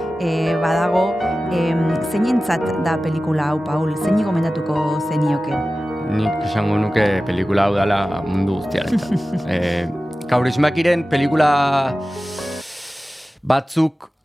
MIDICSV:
0, 0, Header, 1, 2, 480
1, 0, Start_track
1, 0, Key_signature, -6, "minor"
1, 0, Tempo, 496689
1, 1188, Time_signature, 6, 3, 24, 8
1, 1188, Tempo, 473186
1, 4548, Tempo, 493016
1, 6948, Tempo, 528634
1, 7908, Tempo, 571429
1, 9828, Tempo, 513699
1, 11953, End_track
2, 0, Start_track
2, 0, Title_t, "Grand piano"
2, 0, Program_c, 0, 0
2, 0, Control_c, 0, 64, 127
2, 0, Note_on_c, 0, 38, 62
2, 0, Note_on_c, 0, 56, 46
2, 0, Note_on_c, 0, 65, 50
2, 0, Note_on_c, 0, 70, 83
2, 104, Note_off_c, 0, 70, 0
2, 104, Note_on_c, 0, 70, 49
2, 170, Note_off_c, 0, 56, 0
2, 227, Note_off_c, 0, 65, 0
2, 227, Note_on_c, 0, 65, 47
2, 301, Note_off_c, 0, 70, 0
2, 349, Note_on_c, 0, 56, 44
2, 425, Note_off_c, 0, 65, 0
2, 450, Note_on_c, 0, 74, 87
2, 597, Note_on_c, 0, 65, 47
2, 702, Note_on_c, 0, 77, 69
2, 707, Note_off_c, 0, 74, 0
2, 711, Note_off_c, 0, 56, 0
2, 726, Note_on_c, 0, 56, 51
2, 792, Note_off_c, 0, 65, 0
2, 806, Note_on_c, 0, 75, 65
2, 828, Note_on_c, 0, 70, 52
2, 831, Note_off_c, 0, 77, 0
2, 914, Note_off_c, 0, 56, 0
2, 919, Note_on_c, 0, 77, 79
2, 934, Note_on_c, 0, 65, 47
2, 940, Note_off_c, 0, 75, 0
2, 1021, Note_off_c, 0, 70, 0
2, 1066, Note_on_c, 0, 56, 46
2, 1130, Note_off_c, 0, 65, 0
2, 1141, Note_off_c, 0, 38, 0
2, 1163, Note_on_c, 0, 78, 93
2, 1168, Note_off_c, 0, 77, 0
2, 1184, Note_off_c, 0, 56, 0
2, 1185, Note_on_c, 0, 39, 62
2, 1204, Control_c, 0, 64, 0
2, 1281, Note_on_c, 0, 63, 50
2, 1389, Control_c, 0, 64, 127
2, 1403, Note_on_c, 0, 54, 49
2, 1482, Note_off_c, 0, 63, 0
2, 1517, Note_on_c, 0, 70, 50
2, 1602, Note_off_c, 0, 54, 0
2, 1641, Note_on_c, 0, 63, 53
2, 1718, Note_off_c, 0, 70, 0
2, 1752, Note_on_c, 0, 54, 46
2, 1840, Note_off_c, 0, 63, 0
2, 1862, Note_on_c, 0, 75, 89
2, 1885, Note_off_c, 0, 78, 0
2, 2000, Note_on_c, 0, 63, 51
2, 2112, Note_off_c, 0, 54, 0
2, 2127, Note_on_c, 0, 54, 53
2, 2205, Note_off_c, 0, 63, 0
2, 2247, Note_on_c, 0, 70, 51
2, 2329, Note_off_c, 0, 54, 0
2, 2371, Note_on_c, 0, 63, 50
2, 2448, Note_off_c, 0, 70, 0
2, 2506, Note_on_c, 0, 54, 51
2, 2570, Note_off_c, 0, 63, 0
2, 2582, Note_off_c, 0, 39, 0
2, 2588, Note_on_c, 0, 70, 76
2, 2606, Note_off_c, 0, 75, 0
2, 2612, Note_on_c, 0, 42, 62
2, 2625, Note_off_c, 0, 54, 0
2, 2640, Control_c, 0, 64, 0
2, 2731, Note_on_c, 0, 63, 49
2, 2776, Control_c, 0, 64, 127
2, 2854, Note_on_c, 0, 51, 52
2, 2929, Note_off_c, 0, 63, 0
2, 2959, Note_off_c, 0, 70, 0
2, 2974, Note_on_c, 0, 70, 49
2, 3051, Note_off_c, 0, 51, 0
2, 3101, Note_on_c, 0, 63, 49
2, 3171, Note_off_c, 0, 70, 0
2, 3211, Note_on_c, 0, 51, 46
2, 3295, Note_off_c, 0, 63, 0
2, 3449, Note_on_c, 0, 63, 52
2, 3565, Note_off_c, 0, 51, 0
2, 3580, Note_on_c, 0, 51, 52
2, 3649, Note_off_c, 0, 63, 0
2, 3710, Note_on_c, 0, 70, 49
2, 3774, Note_off_c, 0, 51, 0
2, 3832, Note_on_c, 0, 63, 46
2, 3898, Note_off_c, 0, 70, 0
2, 3950, Note_on_c, 0, 51, 53
2, 4013, Note_on_c, 0, 44, 63
2, 4017, Note_off_c, 0, 42, 0
2, 4020, Note_off_c, 0, 63, 0
2, 4046, Note_on_c, 0, 75, 90
2, 4067, Note_off_c, 0, 51, 0
2, 4080, Control_c, 0, 64, 0
2, 4199, Note_on_c, 0, 63, 52
2, 4238, Control_c, 0, 64, 127
2, 4311, Note_on_c, 0, 51, 53
2, 4385, Note_off_c, 0, 63, 0
2, 4424, Note_on_c, 0, 71, 52
2, 4501, Note_off_c, 0, 51, 0
2, 4552, Note_on_c, 0, 63, 53
2, 4615, Note_off_c, 0, 71, 0
2, 4654, Note_on_c, 0, 51, 44
2, 4735, Note_off_c, 0, 63, 0
2, 4757, Note_on_c, 0, 82, 95
2, 4771, Note_off_c, 0, 75, 0
2, 4906, Note_on_c, 0, 63, 53
2, 5026, Note_off_c, 0, 51, 0
2, 5040, Note_on_c, 0, 51, 48
2, 5094, Note_off_c, 0, 63, 0
2, 5153, Note_on_c, 0, 71, 50
2, 5222, Note_off_c, 0, 51, 0
2, 5247, Note_off_c, 0, 82, 0
2, 5252, Note_on_c, 0, 80, 68
2, 5266, Note_on_c, 0, 63, 46
2, 5337, Note_off_c, 0, 71, 0
2, 5392, Note_on_c, 0, 51, 49
2, 5433, Note_off_c, 0, 44, 0
2, 5453, Note_off_c, 0, 63, 0
2, 5493, Note_off_c, 0, 80, 0
2, 5493, Note_on_c, 0, 78, 86
2, 5504, Note_off_c, 0, 51, 0
2, 5510, Note_on_c, 0, 39, 59
2, 5514, Control_c, 0, 64, 0
2, 5630, Note_on_c, 0, 63, 47
2, 5689, Control_c, 0, 64, 127
2, 5747, Note_on_c, 0, 51, 49
2, 5815, Note_off_c, 0, 63, 0
2, 5868, Note_on_c, 0, 70, 48
2, 5934, Note_off_c, 0, 51, 0
2, 6001, Note_on_c, 0, 63, 48
2, 6056, Note_off_c, 0, 70, 0
2, 6119, Note_on_c, 0, 51, 40
2, 6182, Note_off_c, 0, 63, 0
2, 6216, Note_off_c, 0, 78, 0
2, 6217, Note_on_c, 0, 77, 90
2, 6340, Note_on_c, 0, 63, 45
2, 6453, Note_off_c, 0, 51, 0
2, 6467, Note_on_c, 0, 51, 46
2, 6531, Note_off_c, 0, 63, 0
2, 6584, Note_on_c, 0, 70, 46
2, 6657, Note_off_c, 0, 51, 0
2, 6681, Note_on_c, 0, 78, 60
2, 6700, Note_off_c, 0, 77, 0
2, 6701, Note_on_c, 0, 63, 41
2, 6777, Note_off_c, 0, 70, 0
2, 6838, Note_on_c, 0, 51, 46
2, 6897, Note_off_c, 0, 63, 0
2, 6906, Note_on_c, 0, 35, 56
2, 6914, Note_off_c, 0, 39, 0
2, 6931, Note_on_c, 0, 80, 78
2, 6936, Note_off_c, 0, 78, 0
2, 6953, Note_off_c, 0, 51, 0
2, 6960, Control_c, 0, 64, 0
2, 7065, Note_on_c, 0, 63, 44
2, 7137, Control_c, 0, 64, 127
2, 7186, Note_on_c, 0, 51, 43
2, 7246, Note_off_c, 0, 63, 0
2, 7296, Note_on_c, 0, 68, 39
2, 7367, Note_off_c, 0, 51, 0
2, 7421, Note_on_c, 0, 63, 42
2, 7485, Note_off_c, 0, 68, 0
2, 7547, Note_on_c, 0, 51, 34
2, 7610, Note_off_c, 0, 63, 0
2, 7614, Note_off_c, 0, 35, 0
2, 7647, Note_on_c, 0, 77, 64
2, 7648, Note_off_c, 0, 80, 0
2, 7661, Note_on_c, 0, 34, 51
2, 7663, Note_off_c, 0, 51, 0
2, 7670, Control_c, 0, 64, 0
2, 7799, Note_on_c, 0, 58, 42
2, 7858, Control_c, 0, 64, 127
2, 7935, Note_on_c, 0, 50, 36
2, 7986, Note_off_c, 0, 58, 0
2, 8050, Note_on_c, 0, 68, 38
2, 8110, Note_off_c, 0, 50, 0
2, 8177, Note_on_c, 0, 58, 34
2, 8229, Note_off_c, 0, 68, 0
2, 8292, Note_on_c, 0, 50, 38
2, 8355, Note_off_c, 0, 58, 0
2, 8370, Note_off_c, 0, 34, 0
2, 8385, Note_off_c, 0, 77, 0
2, 8391, Note_on_c, 0, 75, 58
2, 8402, Note_off_c, 0, 50, 0
2, 8404, Control_c, 0, 64, 0
2, 8407, Note_on_c, 0, 39, 44
2, 8539, Note_on_c, 0, 58, 37
2, 8572, Control_c, 0, 64, 127
2, 8659, Note_on_c, 0, 51, 36
2, 8721, Note_off_c, 0, 58, 0
2, 8767, Note_on_c, 0, 66, 35
2, 8839, Note_off_c, 0, 51, 0
2, 8891, Note_on_c, 0, 58, 35
2, 8950, Note_off_c, 0, 66, 0
2, 9007, Note_on_c, 0, 51, 31
2, 9070, Note_off_c, 0, 58, 0
2, 9110, Note_off_c, 0, 75, 0
2, 9244, Note_on_c, 0, 58, 34
2, 9348, Note_off_c, 0, 51, 0
2, 9361, Note_on_c, 0, 51, 34
2, 9430, Note_off_c, 0, 58, 0
2, 9484, Note_on_c, 0, 66, 36
2, 9550, Note_off_c, 0, 51, 0
2, 9605, Note_on_c, 0, 58, 31
2, 9672, Note_off_c, 0, 66, 0
2, 9724, Note_on_c, 0, 51, 33
2, 9788, Note_off_c, 0, 58, 0
2, 9803, Note_off_c, 0, 39, 0
2, 9807, Note_on_c, 0, 78, 73
2, 9828, Note_on_c, 0, 42, 49
2, 9833, Note_off_c, 0, 51, 0
2, 9846, Control_c, 0, 64, 0
2, 9997, Control_c, 0, 64, 127
2, 10079, Note_on_c, 0, 66, 40
2, 10332, Note_on_c, 0, 58, 38
2, 10474, Note_off_c, 0, 66, 0
2, 10554, Note_on_c, 0, 77, 70
2, 10557, Note_off_c, 0, 78, 0
2, 10571, Note_on_c, 0, 54, 41
2, 10711, Note_off_c, 0, 58, 0
2, 10791, Note_on_c, 0, 49, 41
2, 10942, Note_off_c, 0, 54, 0
2, 11031, Note_on_c, 0, 54, 36
2, 11172, Note_off_c, 0, 49, 0
2, 11235, Note_off_c, 0, 42, 0
2, 11241, Note_on_c, 0, 75, 72
2, 11260, Note_on_c, 0, 42, 51
2, 11265, Note_off_c, 0, 77, 0
2, 11270, Note_off_c, 0, 54, 0
2, 11290, Control_c, 0, 64, 0
2, 11445, Control_c, 0, 64, 127
2, 11514, Note_on_c, 0, 68, 44
2, 11730, Note_on_c, 0, 73, 67
2, 11732, Note_off_c, 0, 75, 0
2, 11746, Note_on_c, 0, 59, 43
2, 11892, Note_off_c, 0, 68, 0
2, 11953, Note_off_c, 0, 42, 0
2, 11953, Note_off_c, 0, 59, 0
2, 11953, Note_off_c, 0, 73, 0
2, 11953, End_track
0, 0, End_of_file